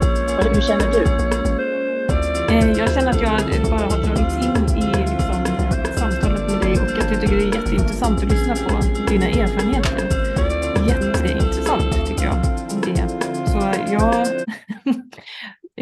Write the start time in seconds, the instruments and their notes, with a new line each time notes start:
Already playing: string machine G#3 A#3 C#4, tine electric piano A#3 C#4 F4 G#4, alto saxophone C#5
0.02 log drum bass A#1, kick, high agogo, shaker
0.16 shaker
0.27 tine electric piano A#3 C#4 F4 G#4, high agogo, shaker
0.41 log drum bass A#1, cross-stick, shaker
0.54 kick, shaker
0.67 high agogo, shaker
0.79 log drum bass A1, tine electric piano A#3 C#4 F4 G#4, cross-stick, shaker
0.93 shaker
1.05 log drum bass A#1, kick, high agogo, shaker
1.19 log drum bass A#1, shaker
1.32 cross-stick, high agogo, shaker
1.45 log drum bass A1, shaker
1.59 alto saxophone C5
2.08 log drum bass D2, string machine D3 F3 C4 E5, tine electric piano C4 E4 F4 A4, alto saxophone D5, kick, high agogo, shaker
2.23 shaker
2.34 tine electric piano C4 E4 F4 G4, high agogo, shaker
2.48 log drum bass D2, cross-stick, shaker
2.61 alto saxophone C5, kick, shaker
2.74 high agogo, shaker
2.85 log drum bass D2, tine electric piano C4 E4 F4 C5, cross-stick, shaker
3.00 shaker
3.12 log drum bass C2, alto saxophone A4, kick, high agogo, shaker
3.26 shaker
3.38 alto saxophone A4, cross-stick, high agogo, shaker
3.52 log drum bass C2, shaker
3.64 log drum bass D2, kick, low woodblock, shaker
3.78 shaker
3.90 log drum bass C2, high agogo, shaker
4.03 log drum bass C2, shaker
4.15 log drum bass D2, tine electric piano C4 E4 F4 G4, alto saxophone F4, kick, high agogo, shaker
4.29 shaker
4.41 tine electric piano C4 E4 F4 A4, high agogo, shaker
4.55 log drum bass D2, cross-stick, shaker
4.68 alto saxophone F4, kick, shaker
4.81 high agogo, shaker
4.92 log drum bass D2, tine electric piano C4 F4 C5 E5, cross-stick, shaker
5.07 shaker
5.19 log drum bass C2, kick, high agogo, shaker
5.33 shaker
5.45 cross-stick, high agogo, shaker
5.59 log drum bass C2, shaker
5.71 alto saxophone C5, kick, low woodblock, shaker
5.85 cross-stick, shaker
5.97 log drum bass C2, high agogo, shaker
6.11 shaker
6.22 log drum bass G1, string machine G3 A#3 A5, tine electric piano A#3 D4 F4 A4, alto saxophone D5, kick, high agogo, shaker
6.36 shaker
6.48 tine electric piano A3 D4 F4 A4, high agogo, shaker
6.54 tine electric piano A#3
6.62 log drum bass G1, cross-stick, shaker
6.75 alto saxophone C5, kick, shaker
6.88 high agogo, shaker
6.99 log drum bass G1, tine electric piano A#3 D4 F4 A5, cross-stick, shaker
7.14 shaker
7.26 log drum bass F1, alto saxophone A#4, kick, high agogo, shaker
7.40 shaker
7.52 alto saxophone A#4, cross-stick, high agogo, shaker
7.66 log drum bass F1, shaker
7.78 log drum bass G1, kick, low woodblock, shaker
7.92 shaker
8.03 log drum bass A#1, string machine C#3 G#3 A#3, tine electric piano C4 C#4 F4 G#4, high agogo, shaker
8.17 log drum bass A#1, shaker
8.30 log drum bass A#1, alto saxophone G#4, kick, high agogo, shaker
8.43 shaker
8.55 tine electric piano C4 C#4 F4 G4, high agogo, shaker
8.69 log drum bass A#1, cross-stick, shaker
8.81 alto saxophone G#4, kick, shaker
8.95 high agogo, shaker
9.06 log drum bass A#1, tine electric piano C4 C#4 F4 A#4, cross-stick, shaker
9.21 shaker
9.33 log drum bass G#1, kick, high agogo, shaker
9.47 shaker
9.59 cross-stick, high agogo, shaker
9.72 log drum bass G#1, shaker
9.79 alto saxophone C#5
9.84 alto saxophone C5, kick, clap, low woodblock, shaker
9.98 cross-stick, shaker
10.11 log drum bass G#1, kick, high agogo, shaker
10.24 shaker
10.35 log drum bass D2, string machine D3 F3 C4 E5, tine electric piano C4 E4 F4 A4, alto saxophone D5, kick, high agogo, shaker
10.50 shaker
10.61 tine electric piano C4 E4 F4 A4, high agogo, shaker
10.76 log drum bass D2, cross-stick, shaker
10.88 alto saxophone C5, kick, shaker
11.01 high agogo, shaker
11.13 log drum bass D2, tine electric piano C4 E4 F4 A4, cross-stick, shaker
11.27 shaker
11.40 log drum bass C2, alto saxophone A4, kick, high agogo, shaker
11.53 shaker
11.66 alto saxophone A4, cross-stick, high agogo, shaker
11.79 log drum bass C2, shaker
11.92 log drum bass D2, kick, low woodblock, shaker
12.06 shaker
12.18 log drum bass C2, alto saxophone F4, high agogo, shaker
12.31 log drum bass C2, shaker
12.43 tine electric piano C4 E4 F4 A4, string machine D4, kick, shaker
12.57 shaker
12.68 tine electric piano C4 E4 F4 G#4, shaker
12.77 tine electric piano A4
12.83 cross-stick, shaker
12.95 alto saxophone F4, kick, shaker
13.09 shaker
13.20 tine electric piano C4 F4 C5 E5, cross-stick, shaker
13.34 shaker
13.47 kick, shaker
13.60 shaker
13.73 cross-stick, shaker
13.87 shaker
13.99 alto saxophone C5, kick, shaker
14.12 cross-stick, shaker
14.25 shaker
14.38 shaker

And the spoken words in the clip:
Hur känner du? Eh, jag känner att jag bara har dragits in i liksom, eh, samtalet med dig och att jag tycker det är jätteintressant att lyssna på dina erfarenheter. Mm. Jätteintressant tycker jag det. Så jag,